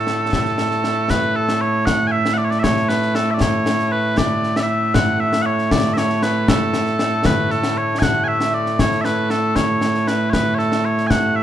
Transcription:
0.00 11.43 A2 medium
0.00 11.43 A3 medium
0.00 1.10 A4 medium
0.07 snare medium
0.33 concert bass drum soft
0.33 snare medium
0.46 snare soft
0.58 snare medium
0.71 snare soft
0.84 snare medium
1.10 1.36 B4 loud
1.10 concert bass drum medium
1.10 snare medium
1.36 1.61 A4 medium
1.49 snare medium
1.61 1.86 C#5 medium
1.86 2.07 F#5 loud
1.86 concert bass drum medium
1.86 snare medium
2.07 2.12 G#5 loud
2.12 2.34 E5 loud
2.26 snare medium
2.34 2.38 F#5 medium
2.38 2.44 D5 medium
2.44 2.50 C#5 medium
2.50 2.59 D5 loud
2.50 snare soft
2.59 2.89 C#5 loud
2.59 2.63 E5 loud
2.64 concert bass drum medium
2.64 snare medium
2.77 snare soft
2.89 3.15 B4 medium
2.89 snare medium
3.02 snare soft
3.15 3.31 A4 medium
3.15 snare medium
3.31 3.41 D5 medium
3.31 3.34 E5 medium
3.41 3.92 C#5 loud
3.41 concert bass drum medium
3.41 snare loud
3.66 snare medium
3.79 snare soft
3.92 4.18 B4 medium
4.18 4.56 D5 loud
4.18 concert bass drum medium
4.18 snare loud
4.43 snare soft
4.56 4.63 D5 medium
4.56 4.59 E5 medium
4.56 snare medium
4.63 4.69 E5 medium
4.69 4.94 E5 medium
4.94 5.20 F#5 loud
4.94 concert bass drum medium
4.94 snare loud
5.20 5.42 E5 medium
5.33 snare medium
5.42 5.71 C#5 medium
5.42 5.46 F#5 medium
5.59 snare soft
5.71 5.93 D5 loud
5.71 concert bass drum medium
5.71 snare loud
5.84 snare soft
5.93 5.98 E5 medium
5.93 snare medium
5.98 6.23 C#5 medium
6.10 snare soft
6.23 6.49 B4 medium
6.23 snare medium
6.48 7.26 A4 medium
6.48 concert bass drum medium
6.48 snare loud
6.74 snare medium
6.86 snare soft
6.99 snare medium
7.25 7.51 B4 medium
7.25 concert bass drum medium
7.25 snare loud
7.51 7.78 A4 medium
7.51 snare soft
7.63 snare medium
7.78 7.99 C#5 medium
7.99 8.24 F#5 medium
7.99 8.03 G#5 medium
7.99 concert bass drum medium
7.99 snare loud
8.24 8.28 G#5 loud
8.28 8.54 E5 loud
8.41 snare medium
8.54 8.80 D5 medium
8.66 snare soft
8.79 9.01 C#5 loud
8.79 concert bass drum medium
8.79 snare medium
8.92 snare soft
9.01 9.30 B4 medium
9.01 9.05 E5 medium
9.01 snare medium
9.30 9.56 A4 medium
9.30 snare medium
9.56 10.08 C#5 medium
9.56 concert bass drum soft
9.56 snare medium
9.81 snare medium
9.95 snare soft
10.08 10.30 B4 medium
10.08 snare medium
10.30 10.55 B4 medium
10.30 10.33 C#5 medium
10.30 concert bass drum medium
10.30 snare medium
10.55 10.85 A4 medium
10.55 10.58 C#5 medium
10.59 snare soft
10.72 snare medium
10.85 11.07 C#5 medium
10.98 snare soft
11.07 11.36 F#5 medium
11.07 11.10 G#5 medium
11.07 concert bass drum medium
11.07 snare medium
11.36 11.43 E5 medium

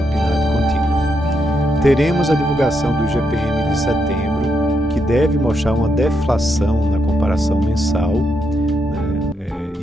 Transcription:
0.00 5.04 D2 medium
0.00 5.03 D3 medium
0.00 9.32 A3 medium
0.00 9.32 D4 medium
0.00 9.32 D5 medium
0.00 5.07 G5 medium
0.00 9.32 A5 medium
5.03 9.32 D2 medium
5.03 9.32 D3 medium
5.03 9.32 A5 medium

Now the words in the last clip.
a PNAD contínua. Teremos a divulgação do GPM de setembro, que deve mostrar uma deflação na comparação mensal, né, é,